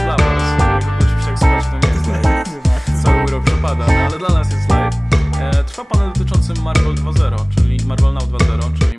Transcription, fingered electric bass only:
0, 0, Header, 1, 2, 480
1, 0, Start_track
1, 0, Key_signature, -2, "minor"
1, 0, Tempo, 822594
1, 585, Time_signature, 4, 2, 24, 8
1, 5207, End_track
2, 0, Start_track
2, 0, Title_t, "Fingered electric bass"
2, 0, Program_c, 0, 33
2, 0, Note_on_c, 0, 34, 89
2, 92, Note_off_c, 0, 34, 0
2, 111, Note_on_c, 0, 38, 91
2, 331, Note_off_c, 0, 38, 0
2, 346, Note_on_c, 0, 31, 89
2, 569, Note_off_c, 0, 31, 0
2, 590, Note_on_c, 0, 33, 98
2, 811, Note_off_c, 0, 33, 0
2, 830, Note_on_c, 0, 36, 81
2, 1051, Note_off_c, 0, 36, 0
2, 1072, Note_on_c, 0, 39, 90
2, 1292, Note_off_c, 0, 39, 0
2, 1678, Note_on_c, 0, 38, 87
2, 1781, Note_off_c, 0, 38, 0
2, 1791, Note_on_c, 0, 36, 91
2, 2011, Note_off_c, 0, 36, 0
2, 2027, Note_on_c, 0, 39, 83
2, 2249, Note_off_c, 0, 39, 0
2, 2265, Note_on_c, 0, 29, 88
2, 2381, Note_off_c, 0, 29, 0
2, 2508, Note_on_c, 0, 31, 110
2, 2730, Note_off_c, 0, 31, 0
2, 2748, Note_on_c, 0, 34, 82
2, 2970, Note_off_c, 0, 34, 0
2, 2991, Note_on_c, 0, 38, 81
2, 3211, Note_off_c, 0, 38, 0
2, 3593, Note_on_c, 0, 36, 85
2, 3699, Note_off_c, 0, 36, 0
2, 3709, Note_on_c, 0, 34, 92
2, 3930, Note_off_c, 0, 34, 0
2, 3946, Note_on_c, 0, 38, 97
2, 4168, Note_off_c, 0, 38, 0
2, 4182, Note_on_c, 0, 31, 85
2, 4406, Note_off_c, 0, 31, 0
2, 4426, Note_on_c, 0, 33, 99
2, 4648, Note_off_c, 0, 33, 0
2, 4665, Note_on_c, 0, 36, 76
2, 4888, Note_off_c, 0, 36, 0
2, 4910, Note_on_c, 0, 39, 85
2, 5130, Note_off_c, 0, 39, 0
2, 5207, End_track
0, 0, End_of_file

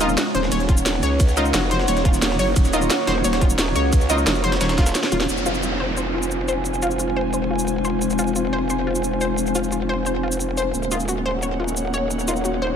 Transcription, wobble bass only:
0, 0, Header, 1, 2, 480
1, 0, Start_track
1, 0, Tempo, 340909
1, 1687, Time_signature, 4, 2, 24, 8
1, 17962, End_track
2, 0, Start_track
2, 0, Title_t, "Wobble bass"
2, 0, Program_c, 0, 39
2, 0, Note_on_c, 0, 27, 100
2, 228, Note_off_c, 0, 27, 0
2, 487, Note_on_c, 0, 27, 105
2, 708, Note_off_c, 0, 27, 0
2, 728, Note_on_c, 0, 27, 103
2, 1428, Note_off_c, 0, 27, 0
2, 1448, Note_on_c, 0, 37, 97
2, 2148, Note_off_c, 0, 37, 0
2, 2167, Note_on_c, 0, 29, 104
2, 2628, Note_off_c, 0, 29, 0
2, 2647, Note_on_c, 0, 27, 105
2, 3348, Note_off_c, 0, 27, 0
2, 3367, Note_on_c, 0, 30, 92
2, 3588, Note_off_c, 0, 30, 0
2, 3608, Note_on_c, 0, 27, 103
2, 4068, Note_off_c, 0, 27, 0
2, 4328, Note_on_c, 0, 27, 105
2, 4548, Note_off_c, 0, 27, 0
2, 4567, Note_on_c, 0, 27, 102
2, 5268, Note_off_c, 0, 27, 0
2, 5288, Note_on_c, 0, 37, 96
2, 5988, Note_off_c, 0, 37, 0
2, 6008, Note_on_c, 0, 29, 101
2, 6468, Note_off_c, 0, 29, 0
2, 6488, Note_on_c, 0, 27, 101
2, 6948, Note_off_c, 0, 27, 0
2, 7208, Note_on_c, 0, 27, 96
2, 7428, Note_off_c, 0, 27, 0
2, 7447, Note_on_c, 0, 29, 94
2, 15103, Note_off_c, 0, 29, 0
2, 15128, Note_on_c, 0, 27, 91
2, 17962, Note_off_c, 0, 27, 0
2, 17962, End_track
0, 0, End_of_file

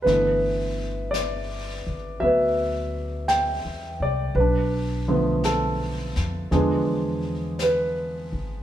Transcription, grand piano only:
0, 0, Header, 1, 2, 480
1, 0, Start_track
1, 0, Key_signature, 1, "major"
1, 0, Tempo, 1077199
1, 26, Time_signature, 4, 2, 24, 8
1, 3842, End_track
2, 0, Start_track
2, 0, Title_t, "Grand piano"
2, 0, Program_c, 0, 0
2, 0, Control_c, 0, 64, 127
2, 11, Note_on_c, 0, 71, 64
2, 22, Note_on_c, 0, 50, 42
2, 25, Note_on_c, 0, 52, 38
2, 26, Note_on_c, 0, 59, 48
2, 27, Note_on_c, 0, 57, 39
2, 32, Control_c, 0, 64, 0
2, 40, Note_on_c, 0, 64, 51
2, 100, Control_c, 0, 64, 127
2, 494, Note_on_c, 0, 74, 74
2, 512, Note_off_c, 0, 71, 0
2, 972, Note_off_c, 0, 64, 0
2, 980, Note_on_c, 0, 54, 40
2, 981, Note_on_c, 0, 76, 72
2, 986, Note_off_c, 0, 59, 0
2, 992, Note_off_c, 0, 74, 0
2, 993, Note_on_c, 0, 59, 46
2, 1001, Note_on_c, 0, 71, 51
2, 1443, Note_off_c, 0, 76, 0
2, 1462, Note_on_c, 0, 79, 68
2, 1771, Note_off_c, 0, 79, 0
2, 1793, Note_on_c, 0, 74, 71
2, 1933, Note_off_c, 0, 71, 0
2, 1940, Note_off_c, 0, 50, 0
2, 1940, Note_off_c, 0, 54, 0
2, 1941, Note_off_c, 0, 52, 0
2, 1941, Note_on_c, 0, 71, 61
2, 1942, Note_off_c, 0, 57, 0
2, 1946, Note_off_c, 0, 59, 0
2, 1948, Note_off_c, 0, 74, 0
2, 1948, Control_c, 0, 64, 0
2, 1962, Note_on_c, 0, 62, 47
2, 2015, Control_c, 0, 64, 127
2, 2264, Note_on_c, 0, 50, 53
2, 2264, Note_on_c, 0, 53, 42
2, 2268, Note_on_c, 0, 57, 43
2, 2270, Note_on_c, 0, 59, 53
2, 2428, Note_on_c, 0, 69, 68
2, 2435, Note_off_c, 0, 71, 0
2, 2893, Note_off_c, 0, 62, 0
2, 2895, Note_off_c, 0, 50, 0
2, 2896, Note_off_c, 0, 53, 0
2, 2901, Note_off_c, 0, 57, 0
2, 2901, Note_on_c, 0, 50, 43
2, 2902, Note_off_c, 0, 59, 0
2, 2902, Note_on_c, 0, 53, 41
2, 2905, Note_on_c, 0, 68, 55
2, 2906, Control_c, 0, 64, 0
2, 2906, Note_on_c, 0, 56, 42
2, 2910, Note_on_c, 0, 59, 47
2, 2916, Note_on_c, 0, 62, 44
2, 2919, Note_off_c, 0, 69, 0
2, 2979, Control_c, 0, 64, 127
2, 3397, Note_on_c, 0, 71, 58
2, 3694, Note_off_c, 0, 68, 0
2, 3842, Note_off_c, 0, 50, 0
2, 3842, Note_off_c, 0, 53, 0
2, 3842, Note_off_c, 0, 56, 0
2, 3842, Note_off_c, 0, 59, 0
2, 3842, Note_off_c, 0, 62, 0
2, 3842, Note_off_c, 0, 71, 0
2, 3842, End_track
0, 0, End_of_file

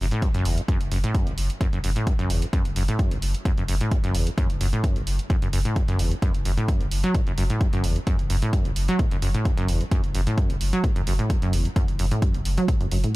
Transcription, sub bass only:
0, 0, Header, 1, 2, 480
1, 0, Start_track
1, 0, Key_signature, 3, "minor"
1, 0, Tempo, 461538
1, 711, Time_signature, 4, 2, 24, 8
1, 13680, End_track
2, 0, Start_track
2, 0, Title_t, "Sub bass"
2, 0, Program_c, 0, 38
2, 0, Note_on_c, 0, 30, 92
2, 116, Note_off_c, 0, 30, 0
2, 358, Note_on_c, 0, 30, 75
2, 465, Note_off_c, 0, 30, 0
2, 471, Note_on_c, 0, 30, 96
2, 596, Note_off_c, 0, 30, 0
2, 838, Note_on_c, 0, 30, 78
2, 946, Note_off_c, 0, 30, 0
2, 952, Note_on_c, 0, 30, 102
2, 1076, Note_off_c, 0, 30, 0
2, 1318, Note_on_c, 0, 30, 78
2, 1426, Note_off_c, 0, 30, 0
2, 1432, Note_on_c, 0, 30, 100
2, 1556, Note_off_c, 0, 30, 0
2, 1799, Note_on_c, 0, 30, 72
2, 1906, Note_off_c, 0, 30, 0
2, 1912, Note_on_c, 0, 30, 91
2, 2036, Note_off_c, 0, 30, 0
2, 2279, Note_on_c, 0, 30, 74
2, 2386, Note_off_c, 0, 30, 0
2, 2392, Note_on_c, 0, 30, 102
2, 2516, Note_off_c, 0, 30, 0
2, 2759, Note_on_c, 0, 30, 78
2, 2866, Note_off_c, 0, 30, 0
2, 2872, Note_on_c, 0, 30, 105
2, 2996, Note_off_c, 0, 30, 0
2, 3238, Note_on_c, 0, 30, 79
2, 3345, Note_off_c, 0, 30, 0
2, 3352, Note_on_c, 0, 30, 103
2, 3476, Note_off_c, 0, 30, 0
2, 3719, Note_on_c, 0, 30, 72
2, 3826, Note_off_c, 0, 30, 0
2, 3832, Note_on_c, 0, 30, 102
2, 3956, Note_off_c, 0, 30, 0
2, 4198, Note_on_c, 0, 30, 72
2, 4306, Note_off_c, 0, 30, 0
2, 4312, Note_on_c, 0, 30, 95
2, 4436, Note_off_c, 0, 30, 0
2, 4679, Note_on_c, 0, 30, 79
2, 4786, Note_off_c, 0, 30, 0
2, 4792, Note_on_c, 0, 30, 101
2, 4916, Note_off_c, 0, 30, 0
2, 5159, Note_on_c, 0, 30, 77
2, 5266, Note_off_c, 0, 30, 0
2, 5272, Note_on_c, 0, 30, 99
2, 5396, Note_off_c, 0, 30, 0
2, 5638, Note_on_c, 0, 30, 75
2, 5745, Note_off_c, 0, 30, 0
2, 5752, Note_on_c, 0, 30, 100
2, 5876, Note_off_c, 0, 30, 0
2, 6119, Note_on_c, 0, 30, 73
2, 6225, Note_off_c, 0, 30, 0
2, 6231, Note_on_c, 0, 30, 97
2, 6356, Note_off_c, 0, 30, 0
2, 6598, Note_on_c, 0, 30, 78
2, 6705, Note_off_c, 0, 30, 0
2, 6711, Note_on_c, 0, 30, 102
2, 6835, Note_off_c, 0, 30, 0
2, 7078, Note_on_c, 0, 30, 77
2, 7185, Note_off_c, 0, 30, 0
2, 7191, Note_on_c, 0, 30, 99
2, 7316, Note_off_c, 0, 30, 0
2, 7559, Note_on_c, 0, 30, 75
2, 7665, Note_off_c, 0, 30, 0
2, 7671, Note_on_c, 0, 30, 95
2, 7796, Note_off_c, 0, 30, 0
2, 8038, Note_on_c, 0, 30, 75
2, 8146, Note_off_c, 0, 30, 0
2, 8152, Note_on_c, 0, 30, 95
2, 8276, Note_off_c, 0, 30, 0
2, 8518, Note_on_c, 0, 30, 78
2, 8625, Note_off_c, 0, 30, 0
2, 8631, Note_on_c, 0, 30, 107
2, 8756, Note_off_c, 0, 30, 0
2, 8998, Note_on_c, 0, 30, 79
2, 9105, Note_off_c, 0, 30, 0
2, 9112, Note_on_c, 0, 30, 98
2, 9236, Note_off_c, 0, 30, 0
2, 9478, Note_on_c, 0, 30, 75
2, 9585, Note_off_c, 0, 30, 0
2, 9591, Note_on_c, 0, 30, 103
2, 9716, Note_off_c, 0, 30, 0
2, 9958, Note_on_c, 0, 30, 73
2, 10065, Note_off_c, 0, 30, 0
2, 10072, Note_on_c, 0, 30, 103
2, 10196, Note_off_c, 0, 30, 0
2, 10438, Note_on_c, 0, 30, 79
2, 10545, Note_off_c, 0, 30, 0
2, 10551, Note_on_c, 0, 30, 105
2, 10676, Note_off_c, 0, 30, 0
2, 10918, Note_on_c, 0, 30, 77
2, 11025, Note_off_c, 0, 30, 0
2, 11032, Note_on_c, 0, 30, 98
2, 11156, Note_off_c, 0, 30, 0
2, 11398, Note_on_c, 0, 30, 73
2, 11505, Note_off_c, 0, 30, 0
2, 11511, Note_on_c, 0, 30, 99
2, 11636, Note_off_c, 0, 30, 0
2, 11878, Note_on_c, 0, 30, 75
2, 11985, Note_off_c, 0, 30, 0
2, 11991, Note_on_c, 0, 30, 102
2, 12115, Note_off_c, 0, 30, 0
2, 12358, Note_on_c, 0, 30, 75
2, 12465, Note_off_c, 0, 30, 0
2, 12471, Note_on_c, 0, 30, 106
2, 12596, Note_off_c, 0, 30, 0
2, 12838, Note_on_c, 0, 30, 75
2, 12946, Note_off_c, 0, 30, 0
2, 12952, Note_on_c, 0, 30, 100
2, 13076, Note_off_c, 0, 30, 0
2, 13319, Note_on_c, 0, 30, 75
2, 13426, Note_off_c, 0, 30, 0
2, 13432, Note_on_c, 0, 30, 93
2, 13556, Note_off_c, 0, 30, 0
2, 13680, End_track
0, 0, End_of_file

